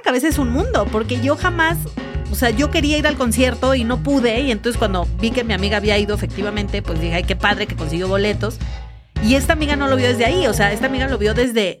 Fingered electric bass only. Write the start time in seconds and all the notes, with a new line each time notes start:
0.32 D#2
0.76 C#2
0.88 muted fingered electric bass stroke
1.04 G#2
1.42 A#2
1.70 D#3
2.15 D#2
2.26 C#2
2.43 D2
2.54 D#2
2.98 C#2
3.09 muted fingered electric bass stroke
3.26 D#2
3.64 D#2
3.92 D#3
4.75 A#1
5.19 G#1
5.30 muted fingered electric bass stroke
5.47 D#2
5.85 F2
6.13 A#2
6.58 A#1
6.69 G#1
6.85 A1
6.96 A#1
7.40 G#1
7.52 muted fingered electric bass stroke
7.68 A#1
8.07 A#1
8.34 A#2
9.16 D#2
9.61 C#2
9.72 muted fingered electric bass stroke
9.88 G#2
10.27 A#2
10.54 D#3
10.98 D#2
11.09 C#2
11.26 D2
11.36 D#2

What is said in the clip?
cabeza es un mundo, porque yo jamás o sea, yo quería ir al concierto y no pude. Y entonces cuando vi que mi amiga había ido efectivamente, pues dije, ay, qué padre que consiguió boletos. Y esta amiga no lo vio desde ahí. O sea, esta amiga lo vio desde,